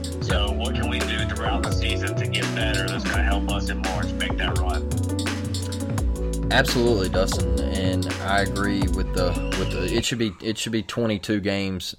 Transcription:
0.00 0.20 E2 medium
0.00 0.27 D3 medium
0.00 0.27 G3 medium
0.00 0.32 B3 medium
0.00 0.10 C#4 loud
0.00 0.31 D4 loud
0.00 0.12 F#4 medium
0.00 0.26 B4 medium
0.00 0.32 B4 medium
0.00 tambourine medium
0.12 0.29 F#4 medium
0.12 closed hi-hat soft
0.22 mid tom medium
0.30 1.45 D2 loud
0.30 3.11 F#3 medium
0.30 3.11 E4 medium
0.30 3.11 E5 medium
0.30 kick loud
0.30 closed hi-hat medium
0.47 closed hi-hat soft
0.65 0.82 B3 medium
0.65 closed hi-hat medium
0.75 mid tom medium
0.83 1.00 D4 loud
0.83 closed hi-hat soft
1.01 snare loud
1.01 closed hi-hat medium
1.19 mid tom medium
1.19 tambourine soft
1.36 1.52 B4 medium
1.36 closed hi-hat medium
1.46 1.55 A1 loud
1.54 1.63 D2 loud
1.54 1.88 C#4 loud
1.64 2.09 F#2 loud
1.64 tambourine medium
1.72 kick loud
1.72 closed hi-hat medium
1.72 mid tom medium
1.89 2.06 F#4 medium
1.89 closed hi-hat soft
1.89 tambourine soft
2.07 2.97 B2 medium
2.07 closed hi-hat medium
2.17 mid tom medium
2.25 closed hi-hat soft
2.35 tambourine medium
2.43 2.60 B3 medium
2.43 snare loud
2.43 closed hi-hat medium
2.60 2.77 D4 loud
2.60 kick medium
2.60 closed hi-hat soft
2.70 mid tom medium
2.74 tambourine medium
2.78 closed hi-hat medium
2.88 tambourine medium
2.96 3.07 A1 medium
2.96 high tom medium
3.05 3.13 D2 loud
3.05 snare medium
3.08 snare medium
3.11 4.29 B1 loud
3.11 8.78 A3 medium
3.11 5.95 B3 medium
3.11 3.31 B3 medium
3.11 10.04 B4 medium
3.11 kick loud
3.11 snare soft
3.11 closed hi-hat medium
3.31 3.48 D4 loud
3.31 closed hi-hat soft
3.49 closed hi-hat medium
3.49 mid tom medium
3.67 closed hi-hat soft
3.85 4.01 B4 medium
3.85 snare loud
3.85 closed hi-hat medium
3.94 mid tom medium
4.02 4.36 C#4 loud
4.02 tambourine soft
4.20 closed hi-hat medium
4.30 4.40 F#1 loud
4.38 4.47 B1 medium
4.38 4.55 F#4 medium
4.48 4.93 D2 loud
4.48 mid tom medium
4.56 kick loud
4.56 closed hi-hat medium
4.56 tambourine medium
4.70 closed hi-hat soft
4.74 tambourine soft
4.91 5.88 F#2 medium
4.91 5.08 B3 medium
4.91 closed hi-hat medium
4.91 mid tom medium
4.97 closed hi-hat medium
5.03 closed hi-hat soft
5.09 5.26 D4 loud
5.09 closed hi-hat soft
5.19 tambourine medium
5.27 snare loud
5.27 closed hi-hat medium
5.45 closed hi-hat soft
5.45 mid tom medium
5.54 tambourine medium
5.62 5.78 B4 medium
5.62 closed hi-hat medium
5.72 tambourine medium
5.80 5.98 C#4 loud
5.80 closed hi-hat soft
5.90 mid tom medium
5.98 7.13 A1 loud
5.98 8.79 C#4 medium
5.98 kick loud
5.98 closed hi-hat medium
6.16 6.33 F#4 medium
6.16 closed hi-hat soft
6.33 closed hi-hat medium
6.43 mid tom medium
6.51 closed hi-hat soft
6.69 6.86 B3 medium
6.69 snare loud
6.69 closed hi-hat medium
6.87 7.04 C#4 loud
6.87 mid tom medium
6.87 tambourine soft
7.04 closed hi-hat medium
7.14 7.24 E1 loud
7.22 7.31 A1 medium
7.32 7.77 C#2 loud
7.32 tambourine medium
7.40 7.56 B4 medium
7.40 kick loud
7.40 closed hi-hat medium
7.40 mid tom medium
7.57 7.91 C#4 loud
7.57 closed hi-hat soft
7.57 tambourine soft
7.75 8.30 F#2 loud
7.75 closed hi-hat medium
7.85 mid tom medium
7.93 8.10 F#4 medium
7.93 closed hi-hat soft
8.02 tambourine medium
8.11 snare loud
8.11 closed hi-hat medium
8.28 8.72 B1 loud
8.28 closed hi-hat soft
8.38 mid tom soft
8.38 tambourine medium
8.46 8.62 B2 medium
8.46 closed hi-hat medium
8.56 tambourine medium
8.64 8.75 B3 loud
8.64 closed hi-hat soft
8.82 9.97 G1 loud
8.82 10.04 D3 medium
8.82 10.04 G3 medium
8.82 kick loud
8.82 closed hi-hat soft
8.88 closed hi-hat soft
8.94 closed hi-hat medium
9.17 9.33 B4 medium
9.17 closed hi-hat medium
9.17 mid tom medium
9.35 9.69 C#4 loud
9.35 closed hi-hat soft
9.53 snare loud
9.53 closed hi-hat medium
9.62 mid tom medium
9.70 9.87 F#4 medium
9.70 tambourine soft
9.88 closed hi-hat medium
9.98 10.04 D1 loud

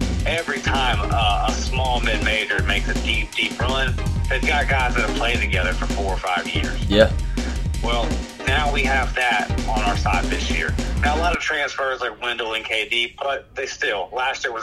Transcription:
0.00 0.18 C2 medium
0.00 11.35 A#5 medium
0.00 snare loud
0.00 ride medium
0.11 snare soft
0.20 0.29 F1 medium
0.20 ride medium
0.38 ride medium
0.48 snare soft
0.56 snare medium
0.56 ride medium
0.66 0.86 D#1 loud
0.66 0.71 D#4 medium
0.66 0.71 G4 medium
0.66 0.71 G#4 medium
0.66 0.71 C5 medium
0.66 kick medium
0.75 snare loud
0.75 ride medium
0.85 1.50 F1 loud
0.85 ride soft
0.93 kick medium
0.93 ride medium
1.03 1.11 D#4 medium
1.03 1.11 G4 medium
1.03 1.11 G#4 medium
1.03 1.11 C5 medium
1.12 kick loud
1.12 ride medium
1.22 kick medium
1.30 ride medium
1.48 1.65 C2 medium
1.48 snare loud
1.48 ride medium
1.58 snare medium
1.67 1.76 F1 medium
1.67 ride medium
1.77 kick medium
1.85 2.21 F1 loud
1.85 ride medium
1.95 snare medium
2.04 snare medium
2.04 ride medium
2.13 2.19 D#4 medium
2.13 2.19 G4 medium
2.13 2.19 G#4 medium
2.13 2.19 C5 medium
2.13 snare soft
2.22 2.31 A#1 medium
2.22 snare medium
2.22 ride medium
2.32 snare soft
2.40 ride medium
2.50 2.58 D#4 medium
2.50 2.58 G4 medium
2.50 2.58 G#4 medium
2.50 2.59 C5 medium
2.59 2.97 F1 loud
2.59 kick loud
2.59 ride medium
2.69 snare soft
2.77 snare soft
2.77 ride medium
2.87 snare soft
2.96 3.12 C2 medium
2.96 snare loud
2.96 ride medium
3.06 snare soft
3.14 3.23 F1 medium
3.14 ride medium
3.32 ride medium
3.43 snare soft
3.51 snare soft
3.51 ride medium
3.61 3.81 D#1 loud
3.61 3.66 D#4 medium
3.61 3.66 G4 medium
3.61 3.66 G#4 medium
3.61 3.66 C5 medium
3.61 kick loud
3.69 snare loud
3.69 ride medium
3.79 4.44 F1 loud
3.79 ride soft
3.88 kick medium
3.88 ride medium
3.98 4.06 D#4 medium
3.98 4.06 G4 medium
3.98 4.06 G#4 medium
3.98 4.06 C5 medium
4.06 kick loud
4.06 ride medium
4.16 kick medium
4.24 ride medium
4.43 4.60 C2 medium
4.43 snare loud
4.43 ride medium
4.53 snare medium
4.61 4.70 F1 medium
4.61 ride medium
4.71 kick medium
4.80 5.00 F1 loud
4.80 ride medium
4.90 snare soft
4.98 5.34 D#1 medium
4.98 snare loud
4.98 ride medium
5.08 5.13 D#4 medium
5.08 5.13 G4 medium
5.08 5.13 G#4 medium
5.08 5.13 C5 medium
5.08 snare loud
5.08 ride medium
5.16 snare loud
5.16 ride medium
5.26 snare soft
5.35 5.52 C2 medium
5.35 snare loud
5.35 ride medium
5.53 5.92 F1 loud
5.53 kick loud
5.53 ride medium
5.63 snare medium
5.72 snare soft
5.72 ride medium
5.82 snare medium
5.90 6.07 C2 medium
5.90 snare loud
5.90 ride medium
6.00 snare soft
6.08 6.17 F1 medium
6.08 ride medium
6.27 ride medium
6.37 snare soft
6.45 snare soft
6.45 ride medium
6.55 6.75 D#1 loud
6.55 6.60 A#3 medium
6.55 6.60 D4 medium
6.55 6.60 D#4 medium
6.55 6.60 G4 medium
6.55 kick medium
6.64 snare loud
6.64 ride medium
6.74 7.39 F1 loud
6.74 ride soft
6.82 kick medium
6.82 ride medium
6.92 7.00 A#3 medium
6.92 7.00 D4 medium
6.92 7.00 D#4 medium
6.92 7.00 G4 medium
7.01 kick loud
7.01 ride medium
7.11 kick medium
7.19 ride medium
7.37 7.54 C2 medium
7.37 snare loud
7.37 ride medium
7.48 snare medium
7.56 7.65 F1 medium
7.56 ride medium
7.66 kick medium
7.74 8.10 F1 medium
7.74 ride medium
7.84 snare medium
7.92 snare medium
7.92 ride medium
8.02 8.08 A#3 medium
8.02 8.08 D4 medium
8.02 8.08 D#4 medium
8.02 8.08 G4 medium
8.02 snare soft
8.11 8.20 A#1 medium
8.11 snare loud
8.11 ride medium
8.21 snare soft
8.29 ride medium
8.39 8.47 A#3 medium
8.39 8.48 D4 medium
8.39 8.48 D#4 medium
8.39 8.48 G4 medium
8.47 8.86 F1 loud
8.47 kick loud
8.47 ride medium
8.58 snare medium
8.66 snare soft
8.66 ride medium
8.76 snare medium
8.84 9.01 C2 medium
8.84 snare loud
8.84 ride medium
8.94 snare soft
9.03 9.12 F1 medium
9.03 ride medium
9.21 ride medium
9.31 snare soft
9.40 snare soft
9.40 ride medium
9.50 9.70 D#1 loud
9.50 9.55 A#3 medium
9.50 9.55 D4 medium
9.50 9.55 D#4 medium
9.50 9.55 G4 medium
9.50 kick loud
9.58 snare loud
9.58 ride medium
9.68 10.33 F1 loud
9.68 ride soft
9.77 snare loud
9.77 ride medium
9.87 9.95 A#3 medium
9.87 9.95 D4 medium
9.87 9.95 D#4 medium
9.87 9.95 G4 medium
9.87 snare loud
9.87 ride medium
9.95 kick loud
9.95 ride medium
9.95 noise sweep medium
10.05 kick medium
10.13 snare loud
10.13 ride medium
10.23 snare loud
10.23 ride medium
10.32 10.48 C2 medium
10.32 snare loud
10.32 ride medium
10.42 snare medium
10.50 10.59 F1 medium
10.50 snare loud
10.50 ride medium
10.60 ride soft
10.69 10.88 F1 loud
10.69 kick medium
10.69 ride medium
10.79 snare loud
10.79 ride medium
10.87 11.25 C2 loud
10.87 ride soft
10.97 kick medium
10.97 ride medium
11.05 snare loud
11.05 ride medium
11.15 11.21 A#3 medium
11.15 11.20 D4 medium
11.15 11.20 D#4 medium
11.15 11.21 G4 medium
11.15 snare soft
11.24 11.35 F1 medium
11.24 ride medium

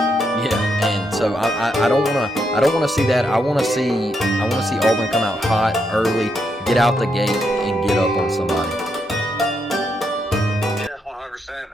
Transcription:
0.00 0.38 A#2 medium
0.00 0.39 D#4 soft
0.00 0.39 G4 soft
0.00 0.18 D#5 medium
0.00 0.18 G5 loud
0.19 0.49 B4 medium
0.19 0.49 D5 medium
0.19 darbuka tek medium
0.35 darbuka tek soft
0.51 1.11 G#2 medium
0.51 0.80 C5 medium
0.51 0.80 D#5 loud
0.51 darbuka dum medium
0.82 1.40 C5 medium
0.82 1.40 F5 medium
0.82 darbuka tek medium
1.12 1.62 C4 soft
1.12 1.62 D#4 soft
1.12 1.63 G#4 medium
1.12 darbuka tek medium
1.28 darbuka tek soft
1.43 1.72 C5 medium
1.43 1.74 D#5 medium
1.43 darbuka tek medium
1.74 2.34 D#3 medium
1.74 2.04 G#4 medium
1.74 2.03 D5 medium
1.74 darbuka tek medium
1.74 darbuka dum medium
2.04 2.34 C5 medium
2.04 2.37 D#5 medium
2.04 darbuka tek medium
2.20 darbuka tek soft
2.35 2.85 C4 soft
2.35 2.85 D#4 soft
2.35 2.65 G#4 medium
2.35 2.86 G#4 medium
2.35 2.65 C5 medium
2.35 darbuka tek medium
2.67 2.96 B4 medium
2.67 2.95 D5 medium
2.82 darbuka tek soft
2.97 3.57 C3 medium
2.97 3.56 G4 medium
2.97 3.59 B4 medium
2.97 darbuka dum medium
3.13 darbuka tek soft
3.28 darbuka tek medium
3.58 4.09 C4 soft
3.58 4.09 D#4 soft
3.58 4.10 G4 medium
3.58 4.09 G4 medium
3.58 4.10 C5 medium
3.58 darbuka tek medium
3.90 darbuka tek medium
4.05 darbuka tek soft
4.14 4.20 D5 medium
4.14 4.21 F5 medium
4.20 4.80 G2 medium
4.20 4.49 C5 medium
4.20 4.50 D#5 loud
4.20 darbuka tek medium
4.20 darbuka dum medium
4.51 4.80 D#5 medium
4.51 4.80 G5 medium
4.51 darbuka tek medium
4.82 5.31 C4 soft
4.82 5.31 D#4 soft
4.82 5.32 G4 medium
4.82 5.11 C5 medium
4.82 5.10 D#5 loud
4.82 darbuka tek medium
5.13 5.42 D5 medium
5.13 5.42 F5 medium
5.13 darbuka tek medium
5.28 darbuka tek soft
5.42 6.03 F2 medium
5.42 5.73 C5 medium
5.42 5.74 G5 loud
5.42 darbuka dum loud
5.59 darbuka tek soft
5.74 6.03 D5 medium
5.74 6.05 F5 medium
5.74 darbuka tek medium
6.05 6.54 C4 soft
6.05 6.54 F4 soft
6.05 6.54 G#4 soft
6.05 6.33 C5 medium
6.05 6.33 D#5 medium
6.05 darbuka tek medium
6.35 6.63 B4 medium
6.35 6.64 D5 medium
6.35 darbuka tek medium
6.51 darbuka tek soft
6.66 7.26 C3 medium
6.66 7.23 G#4 medium
6.66 7.23 C5 medium
6.66 darbuka tek medium
6.66 darbuka dum medium
6.97 darbuka tek medium
7.27 7.77 G#3 soft
7.27 7.76 C4 soft
7.27 7.77 F4 soft
7.27 7.32 G#4 medium
7.27 7.33 B4 loud
7.27 darbuka tek medium
7.33 7.40 G#4 medium
7.33 7.41 C5 medium
7.40 7.84 G4 medium
7.40 7.85 B4 medium
7.58 darbuka tek medium
7.73 darbuka tek soft
7.88 8.47 G2 medium
7.88 8.45 G4 medium
7.88 7.99 B4 medium
7.88 darbuka dum medium
7.99 8.51 C5 medium
8.04 darbuka tek soft
8.19 darbuka tek medium
8.48 8.97 B3 soft
8.48 8.98 D4 soft
8.48 8.98 G4 medium
8.48 8.56 B4 medium
8.48 8.55 D5 medium
8.48 darbuka tek medium
8.57 8.64 B4 medium
8.57 8.63 D5 medium
8.64 8.71 B4 medium
8.64 8.70 D5 medium
8.71 8.78 B4 soft
8.71 8.78 D5 medium
8.79 8.86 B4 medium
8.79 8.85 D5 medium
8.79 darbuka tek medium
8.86 8.94 B4 soft
8.86 8.93 D5 medium
8.94 9.01 B4 medium
8.94 9.01 D5 medium
8.94 darbuka tek soft
9.10 9.69 D3 medium
9.10 9.39 B4 medium
9.10 9.39 D#5 medium
9.10 darbuka tek medium
9.10 darbuka dum medium
9.40 9.69 D5 medium
9.40 9.68 F5 medium
9.40 darbuka tek medium
9.70 10.20 B3 medium
9.70 10.20 D4 soft
9.70 10.20 G4 medium
9.70 10.00 D5 medium
9.70 10.01 G5 loud
9.70 darbuka tek medium
10.01 10.29 B4 medium
10.01 10.30 D5 medium
10.01 darbuka tek medium
10.17 darbuka tek soft
10.31 10.87 G#2 medium
10.31 10.60 C5 medium
10.31 10.60 D#5 medium
10.31 darbuka dum loud
10.48 darbuka tek soft
10.62 10.69 G4 medium
10.62 10.68 B4 medium
10.62 darbuka tek medium
10.70 10.77 G4 medium
10.70 10.76 B4 medium
10.77 10.84 G4 medium
10.77 10.82 B4 medium
10.77 darbuka tek soft
10.84 10.87 B4 medium

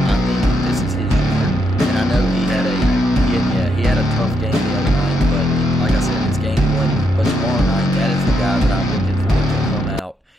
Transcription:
0.07 0.40 B1 medium
0.07 0.41 B2 medium
0.07 0.41 F#3 loud
0.07 0.42 B3 loud
0.07 kick loud
0.42 0.75 B0 loud
0.42 0.75 B1 medium
0.42 0.76 F#2 loud
0.42 0.76 B2 loud
0.42 kick loud
0.42 crash medium
0.76 1.08 B0 medium
0.76 1.04 B1 medium
0.76 1.04 F#2 medium
1.10 1.43 D1 loud
1.10 1.44 D2 medium
1.10 1.44 A2 loud
1.10 1.44 D3 loud
1.10 kick loud
1.10 crash medium
1.29 snare soft
1.44 1.77 B0 medium
1.44 1.72 B1 medium
1.44 1.72 F#2 medium
1.78 2.11 B0 loud
1.78 2.12 B1 loud
1.78 2.12 F#2 loud
1.78 2.12 B2 loud
1.78 snare loud
1.78 crash medium
2.14 2.78 F#1 medium
2.14 2.81 F#2 medium
2.14 2.81 C#3 loud
2.14 2.80 F#3 loud
2.14 kick loud
2.48 crash medium
2.81 3.13 B1 medium
2.81 3.15 B2 loud
2.81 3.15 F#3 medium
2.81 3.15 B3 loud
2.81 kick loud
3.16 3.48 B0 medium
3.16 3.48 B1 medium
3.16 3.49 F#2 loud
3.16 3.49 B2 loud
3.16 kick loud
3.16 crash medium
3.50 3.82 B0 medium
3.50 3.77 B1 medium
3.50 3.77 F#2 medium
3.83 4.16 D1 loud
3.83 4.17 D2 medium
3.83 4.17 A2 loud
3.83 4.17 D3 loud
3.83 kick loud
3.83 crash medium
4.18 4.50 B0 medium
4.18 4.45 B1 medium
4.18 4.45 F#2 medium
4.52 4.84 B0 medium
4.52 4.85 B1 medium
4.52 4.85 F#2 loud
4.52 4.86 B2 loud
4.52 snare loud
4.52 crash medium
4.86 5.18 F#1 medium
4.86 5.19 F#2 medium
4.86 5.19 C#3 loud
4.86 5.20 F#3 loud
4.86 kick loud
5.20 5.85 E1 medium
5.20 5.87 E2 medium
5.20 5.88 B2 medium
5.20 5.88 E3 loud
5.20 kick loud
5.20 crash medium
5.87 6.21 B0 medium
5.87 6.21 B1 loud
5.87 6.21 F#2 loud
5.87 6.22 B2 loud
5.87 kick loud
5.87 crash medium
6.22 6.54 B0 medium
6.22 6.50 B1 medium
6.22 6.50 F#2 medium
6.57 6.88 D1 loud
6.57 6.90 D2 medium
6.57 6.90 A2 loud
6.57 6.90 D3 loud
6.57 kick loud
6.57 crash medium
6.75 snare soft
6.90 7.22 B0 medium
6.90 7.18 B1 medium
6.90 7.18 F#2 medium
7.24 7.56 B0 loud
7.24 7.57 B1 loud
7.24 7.57 F#2 loud
7.24 7.58 B2 loud
7.24 snare loud
7.24 crash medium
7.58 8.23 F#1 medium
7.58 8.26 F#2 medium
7.58 8.26 C#3 loud
7.58 8.26 F#3 medium
7.58 kick loud
7.93 crash medium
8.27 8.59 B1 loud
8.27 8.60 B2 medium
8.27 8.60 F#3 medium
8.27 8.60 B3 loud
8.27 kick loud
8.61 8.93 B0 medium
8.61 8.94 B1 medium
8.61 8.94 F#2 loud
8.61 8.95 B2 loud
8.61 kick loud
8.61 crash medium
8.95 9.27 B0 medium
8.95 9.23 B1 medium
8.95 9.23 F#2 medium
9.29 9.61 D1 medium
9.29 9.62 D2 medium
9.29 9.63 A2 loud
9.29 9.63 D3 loud
9.29 kick loud
9.29 crash medium
9.47 snare soft
9.63 9.95 B0 medium
9.63 9.91 B1 medium
9.63 9.91 F#2 medium

